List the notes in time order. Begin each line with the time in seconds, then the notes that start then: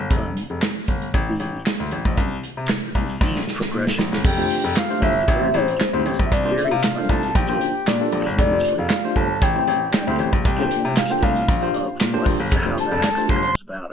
0.00 G1
0.10 F1, kick, closed hi-hat
0.37 closed hi-hat
0.50 F1
0.62 snare, clap, closed hi-hat
0.88 G1, kick, closed hi-hat
1.02 closed hi-hat
1.14 A1, kick, closed hi-hat
1.40 A1, closed hi-hat
1.66 snare, clap, closed hi-hat
1.80 D2
1.91 A1, closed hi-hat
2.05 A#1, kick
2.17 C2, kick, closed hi-hat
2.43 closed hi-hat
2.57 C3
2.69 snare, clap, closed hi-hat
2.95 C2, kick, closed hi-hat
3.21 A#1, kick, snare
3.36 snare
3.47 snare
3.61 snare
3.73 A#2
3.87 snare
3.99 A#1, snare
4.12 G1, snare
4.24 F1 G5, kick, crash
4.38 A3 D4 F4 G4 C5
4.51 closed hi-hat
4.64 F1
4.76 F5, snare, clap, closed hi-hat
4.90 A3 D4 F4 G4 C5
5.02 G1 E5, kick, closed hi-hat
5.28 A1, kick, closed hi-hat
5.41 A3 C4 E4 G4 C5
5.54 A1 C5, closed hi-hat
5.68 closed hi-hat
5.80 snare, clap, closed hi-hat
5.93 D2 A3 C4 E4 G4 C5
6.06 A1, closed hi-hat
6.19 A#1, kick
6.26 E5
6.32 C2 D5, kick, closed hi-hat
6.45 A#3 D4 F4 A4 C5
6.58 closed hi-hat
6.64 E5
6.71 C3 F5
6.84 snare, clap, closed hi-hat
6.97 A#3 D4 F4 A4 C5
7.09 C2 A5, kick, closed hi-hat
7.23 closed hi-hat
7.35 A#1 G5, kick, closed hi-hat
7.49 A#3 D4 F4 G4 C5
7.61 closed hi-hat
7.87 A#2 D5, snare, clap, closed hi-hat
8.01 A#3 D4 F4 G4 A4
8.12 A#1, closed hi-hat
8.26 G1
8.38 F1 D5, kick, closed hi-hat
8.52 A3 D4 F4 G4 C5
8.65 closed hi-hat
8.78 F1 F5
8.90 snare, clap, closed hi-hat
9.04 A3 D4 F4 G4 C5
9.16 G1 A5, kick, closed hi-hat
9.42 A1 G5, kick, closed hi-hat
9.55 A3 C4 E4 G4 C5
9.68 A1, closed hi-hat
9.93 G5, snare, clap, closed hi-hat
10.07 D2 A3 C4 E4 G4 C5
10.19 A1, closed hi-hat
10.33 A#1, kick
10.45 C2 G5, kick, closed hi-hat
10.58 A#3 D4 F4 A4 C5
10.71 closed hi-hat
10.85 C3
10.97 F5, snare, clap, closed hi-hat
11.10 A#3 D4 F4 A4 C5 G5
11.22 C2 F5, kick, closed hi-hat
11.36 closed hi-hat
11.48 A#1, kick, closed hi-hat
11.62 A#3 D4 F4 G4 C5
11.74 closed hi-hat
12.00 A#2, snare, clap, closed hi-hat
12.14 A#3 D4 F4 G4 C5
12.26 A#1, kick, open hi-hat
12.40 G1
12.51 F1, kick, closed hi-hat
12.65 A3 D4 F4 G4 C5
12.78 A5, closed hi-hat
12.91 F1 A5
13.03 snare, clap, closed hi-hat
13.17 A3 D4 F4 G4 C5
13.29 G1 C6, kick, closed hi-hat
13.43 closed hi-hat